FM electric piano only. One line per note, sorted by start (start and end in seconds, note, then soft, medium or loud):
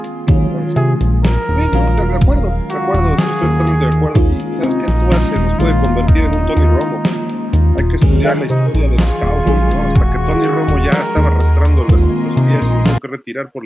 0.00 0.21 D#3 medium
0.00 0.22 G#3 medium
0.00 0.22 A#3 medium
0.00 0.22 C4 medium
0.00 0.23 F4 loud
0.27 1.67 D#3 medium
0.27 1.67 F#3 medium
0.27 1.68 G#3 medium
0.27 1.68 C#4 medium
0.27 1.68 F4 medium
1.72 3.63 D#3 medium
1.72 3.64 F#3 medium
1.72 3.64 G#3 medium
1.72 3.64 C#4 medium
1.72 3.65 F5 loud
4.14 5.54 D#3 medium
4.14 5.54 G#3 medium
4.14 5.55 A#3 medium
4.14 5.55 C#4 medium
4.14 5.55 F4 medium
5.58 7.96 D#3 medium
5.58 7.96 G#3 medium
5.58 7.96 A#3 medium
5.58 7.97 C#4 medium
5.58 7.97 F4 loud
8.00 9.41 D#3 medium
8.00 9.41 F#3 medium
8.00 9.42 G#3 medium
8.00 9.42 C#4 medium
8.00 9.42 G#4 medium
9.46 11.37 D#3 medium
9.46 11.37 F#3 medium
9.46 11.38 G#3 medium
9.46 11.38 C#4 medium
9.46 11.39 G#4 loud
11.87 12.99 D#3 medium
11.87 12.99 G#3 medium
11.87 12.99 A#3 medium
11.87 12.99 C4 medium
11.87 12.99 F4 medium